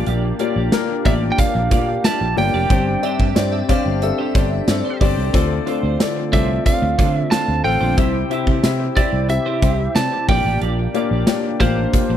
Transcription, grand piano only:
Already playing: A#2 A#3 F4 G4 D5
0.39 A#3 F4 G4 D5
0.72 A#3 F4 G4 A#4
1.05 A#3 F4 G4 D5
1.38 A#3 F4 G4 D5
1.70 A#3 F4 G4 D5
2.04 A#3 F4 G4 E5
2.37 A#3 F4 G4 D5
2.70 G2 C4 D4 G4 D5
3.02 C4 D4 G4 D5
3.35 C4 D4 G4 D5
3.69 C4 D4 G4 D5
4.02 C4 D4 G4 A4
4.35 C4 D4 G4 D5
4.68 C4 D4 G4 A4
5.01 C4 D4 G4 D5
5.33 D3 C4 F4 A4 D5
5.66 C4 F4 A4 D5
5.99 C4 F4 A4 D5
6.32 C4 F4 A4 D5
6.65 C4 F4 A4 D5
6.98 C4 F4 A4 D5
7.31 C4 F4 A4 F5
7.64 C4 F4 A4 F5
7.97 C3 C4 E4 G4 E5
8.30 C4 E4 G4 E5
8.63 C4 E4 G4 E5
8.96 C4 E4 G4 E5
9.29 C4 E4 G4 E5
9.62 C4 E4 G4 E5
9.95 C4 E4 G4 D5
10.28 A#2 A#3 F4 G4 D5
10.94 A#3 F4 G4 D5
11.27 A#3 F4 G4 D5
11.60 A#3 F4 G4 F5
11.93 A#3 F4 G4 F5

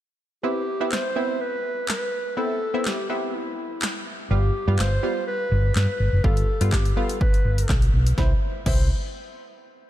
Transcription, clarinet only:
0.44 G4
0.92 C5
1.41 B4
1.89 B4
2.38 A4
2.86 G4
3.10 G4
3.34 E4
4.31 G4
4.79 C5
5.27 B4
5.76 B4
6.24 A4
6.72 G4
6.97 A4
7.21 B4
8.18 C5
8.66 C5

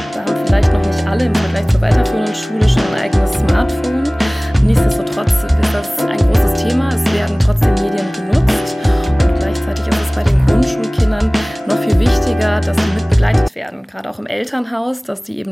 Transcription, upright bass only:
0.63 E2
1.69 A1
2.62 B1
3.34 C#2
3.49 D2
4.55 C2
5.49 D2
6.35 E2
7.41 A1
8.33 B1
9.06 C#2
9.20 D2
10.26 C2
11.20 D2
12.06 E2
13.12 A1

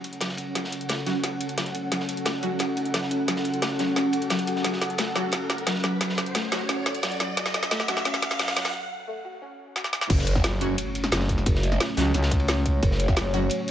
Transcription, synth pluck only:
0.21 F#3
0.38 C#4
0.55 F#3
0.89 A3
1.07 F#4
1.24 C#4
1.58 F#3
1.75 C#4
1.92 F#3
2.26 A3
2.43 F#4
2.60 C#4
2.94 F#3
3.11 C#4
3.28 F#3
3.62 A3
3.79 F#4
3.96 C#4
4.30 F#3
4.47 F#4
4.64 F#3
4.99 A3
5.16 F#4
5.33 C#4
5.67 F#3
5.84 F#3
6.01 F#3
6.35 A3
6.52 F#4
6.69 C#4
7.03 F#3
7.20 F#3
7.37 F#3
7.71 A3
7.88 F#4
8.05 C#4
8.39 F#3
8.56 F#3
8.74 F#3
9.08 A3
9.25 F#4
9.42 C#4
9.76 F#4
9.93 F#4

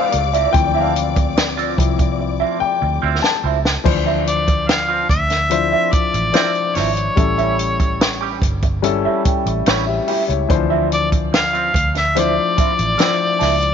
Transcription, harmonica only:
4.28 D5
4.68 F5
5.10 E5
5.93 D5
6.75 C#5
10.94 D5
11.35 F5
11.98 E5
12.18 D5

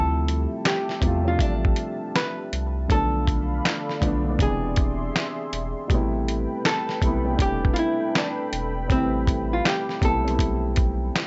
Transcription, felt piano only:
Already playing: C3 F3 G3 A3 E4
1.01 C3 F3 G3
1.05 A3 F4
1.25 C3 F3 G3
1.29 A3 D4
2.88 D3 F3 A3
2.93 B3 D4
4.01 D3 F3 A3
4.05 B3 D4
4.24 D3 F3 A3
4.29 B3 D4
4.38 C3 E3 G#3
4.43 B3 D4
5.88 B2 G3 A3
5.93 C3 B3 E4
7.01 C3 G3 A3
7.05 B3 E4
7.25 C3 G3 A3
7.29 B3 C#4
7.37 D4
8.88 C3 G3 A3
8.93 E4 B4
10.01 C3 G3 A3
10.06 B3 E4
10.25 G3 A3 C4
10.29 B3 E4

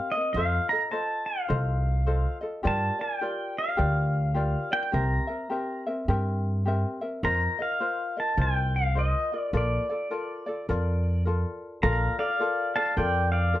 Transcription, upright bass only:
0.34 F2
1.50 C2
2.65 G2
3.79 D2
4.94 C2
6.08 G2
7.23 F2
8.37 C2
9.53 A#1
10.69 F2
11.83 A#1
12.97 F2

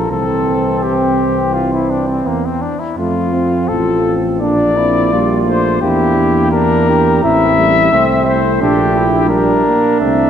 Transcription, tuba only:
0.10 C2
2.26 E2
2.98 F2
3.69 A1
4.41 A#1
5.81 E2
7.23 A1
7.92 C2
8.61 A#1
10.01 C2

